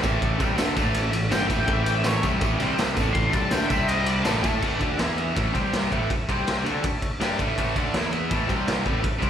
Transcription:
0.02 picked electric bass A1, overdriven electric guitar A2 E3 A3, transistor combo organ E4 A4 C#5, kick, ride, tambourine
0.22 kick, ride
0.38 picked electric bass C2, overdriven electric guitar C3 G3 C4, kick, ride, tambourine
0.56 picked electric bass D2, overdriven electric guitar D3 A3 D4, transistor combo organ E4 A4 E5, snare, ride, tambourine
0.76 picked electric bass A1, overdriven electric guitar A2 E3 A3, kick, ride, tambourine
0.94 transistor combo organ E4 A4 C#5, ride, tambourine
1.12 picked electric bass A1, overdriven electric guitar A2 E3, transistor combo organ E4 A4, ride
1.17 transistor combo organ C#5
1.30 picked electric bass G1, overdriven electric guitar G2 D3 G3, transistor combo organ E4, lead electric guitar G5, snare, ride, tambourine
1.34 transistor combo organ A4 C#5
1.47 picked electric bass A1, overdriven electric guitar A2 E3 A3, lead electric guitar E5, kick, ride, tambourine
1.60 lead electric guitar G5
1.67 picked electric bass A1, overdriven electric guitar A2 E3 A3, kick, ride
1.71 transistor combo organ E4 A4 C#5, lead electric guitar E5
1.84 lead electric guitar G5, ride, tambourine
1.95 lead electric guitar E5
2.04 transistor combo organ E4 A4 E5, lead electric guitar C#5, snare, ride, tambourine
2.22 picked electric bass C2, overdriven electric guitar C3 G3 C4, kick, ride, tambourine
2.41 picked electric bass A1, overdriven electric guitar A2 E3 A3, transistor combo organ E4 A4 C#5, kick, ride, tambourine
2.60 picked electric bass C2, overdriven electric guitar C3 G3 C4, transistor combo organ C4 G4, ride
2.65 transistor combo organ C5
2.78 snare, ride, tambourine
2.96 picked electric bass A1, overdriven electric guitar A2 E3 A3, transistor combo organ E4 A4 C#5, kick, ride, tambourine
3.13 lead electric guitar C6, kick, ride, tambourine
3.33 picked electric bass C2, overdriven electric guitar C3 G3 C4, lead electric guitar A5, kick, ride, tambourine
3.49 picked electric bass D2, overdriven electric guitar D3, transistor combo organ E4 A4 C#5, lead electric guitar G5, snare, ride, tambourine
3.54 overdriven electric guitar A3 D4
3.67 picked electric bass C2, overdriven electric guitar C3, transistor combo organ C4 G4 C5, lead electric guitar E5, kick, ride, tambourine
3.72 overdriven electric guitar G3 C4
3.88 lead electric guitar D#5, ride, tambourine
4.05 transistor combo organ C4 G4 C5, lead electric guitar D5, ride, tambourine
4.23 picked electric bass A1, overdriven electric guitar A2, transistor combo organ E4 A4 C#5, lead electric guitar A4, snare, ride, tambourine
4.27 overdriven electric guitar E3 A3
4.43 picked electric bass A2, overdriven electric guitar A3 E4 A4, lead electric guitar A4, kick, ride, tambourine
4.59 picked electric bass A1, overdriven electric guitar A2 E3, transistor combo organ E4 A4 C#5, kick, crash
4.63 overdriven electric guitar A3
4.79 picked electric bass D2, overdriven electric guitar D3 A3 D4, kick, ride
4.96 picked electric bass E2, overdriven electric guitar E3 B3, transistor combo organ E4 B4 E5, snare, ride
5.01 overdriven electric guitar E4
5.18 ride
5.34 picked electric bass A1, overdriven electric guitar A2 E3 A3, transistor combo organ E4 A4 C#5, kick, ride
5.52 picked electric bass C2, overdriven electric guitar C3 G3 C4, transistor combo organ C4 G4 C5, kick, ride
5.73 snare, ride
5.92 picked electric bass A1, overdriven electric guitar A2 E3 A3, transistor combo organ E4 A4 C#5, kick, ride
6.10 muted overdriven electric guitar stroke, kick, ride
6.27 picked electric bass C2, overdriven electric guitar C3 G3, transistor combo organ C4 G4 C5, kick, ride
6.31 overdriven electric guitar C4
6.47 snare, ride
6.64 picked electric bass D2, overdriven electric guitar D3 A3 D4, transistor combo organ E4 A4 C#5, ride
6.84 kick, ride
7.02 kick, ride
7.20 picked electric bass G2, overdriven electric guitar G3 D4 G4, transistor combo organ E4 A4 C#5, snare, ride
7.39 picked electric bass A1, overdriven electric guitar A2 E3 A3, kick, ride
7.58 picked electric bass A1, overdriven electric guitar A2 E3 A3, transistor combo organ E4 A4 C#5, kick, ride
7.76 picked electric bass D2, overdriven electric guitar D3 A3 D4, kick, ride
7.93 picked electric bass E2, overdriven electric guitar E3 B3, transistor combo organ E4 B4 E5, snare, ride
7.97 overdriven electric guitar E4
8.12 ride
8.29 picked electric bass A1, overdriven electric guitar A2 E3 A3, transistor combo organ E4 A4 C#5, kick, ride
8.45 picked electric bass C2, overdriven electric guitar C3 G3, transistor combo organ C4 G4 C5
8.49 overdriven electric guitar C4, kick, ride
8.68 snare, ride
8.83 picked electric bass A1, overdriven electric guitar A2 E3 A3, transistor combo organ E4 A4 C#5, kick, ride
9.03 muted overdriven electric guitar stroke, kick, ride
9.19 picked electric bass C2, overdriven electric guitar C3 G3 C4, transistor combo organ C4 G4 C5, kick, ride

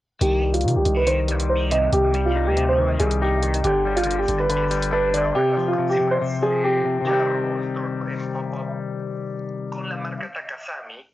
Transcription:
0.21 808-style bass C2, clean electric guitar D#3, grand piano G4, closed hi-hat
0.43 clean electric guitar G3
0.53 grand piano F4, closed hi-hat
0.61 808-style bass C3, clean electric guitar D#3, closed hi-hat
0.68 closed hi-hat
0.75 808-style bass C2, grand piano G4
0.85 808-style bass C2, clean electric guitar D#3, closed hi-hat
0.97 grand piano B4
1.07 clean electric guitar D#3, grand piano C5, closed hi-hat
1.28 clean electric guitar G3, closed hi-hat
1.40 closed hi-hat
1.49 clean electric guitar D#4, grand piano C5
1.71 clean electric guitar C3, grand piano D#5, closed hi-hat
1.92 808-style bass C2, grand piano G4, closed hi-hat
2.14 clean electric guitar G3, closed hi-hat
2.25 grand piano F4
2.35 clean electric guitar D#4
2.46 808-style bass D2, grand piano G4
2.57 clean electric guitar C3, closed hi-hat
2.68 grand piano C5
2.78 clean electric guitar D#3
3.00 808-style bass C2, clean electric guitar G3, grand piano G#4, closed hi-hat
3.11 closed hi-hat
3.22 clean electric guitar D#4, grand piano G4
3.43 clean electric guitar D#3, closed hi-hat
3.54 closed hi-hat
3.64 808-style bass G1, clean electric guitar D3, grand piano G4, closed hi-hat
3.85 clean electric guitar G3
3.96 grand piano F4, closed hi-hat
4.04 clean electric guitar D3, closed hi-hat
4.11 closed hi-hat
4.18 grand piano G4
4.28 808-style bass G1, clean electric guitar D3, closed hi-hat
4.40 grand piano B4
4.50 clean electric guitar D3, grand piano B4, closed hi-hat
4.71 clean electric guitar G3, closed hi-hat
4.82 closed hi-hat
4.92 clean electric guitar D4, grand piano B4
5.14 clean electric guitar D3, grand piano D5, closed hi-hat
5.35 clean electric guitar C3, grand piano G4
5.57 clean electric guitar F3
5.68 grand piano F4
5.78 clean electric guitar C3
5.89 grand piano G4
6.00 clean electric guitar C3
6.11 grand piano C5
6.21 clean electric guitar C3
6.42 clean electric guitar F3, grand piano G#4
6.64 clean electric guitar C4, grand piano G4
6.85 clean electric guitar C3
7.01 clean electric guitar C3 D#3
7.07 clean electric guitar G3, grand piano G4
7.13 clean electric guitar C4

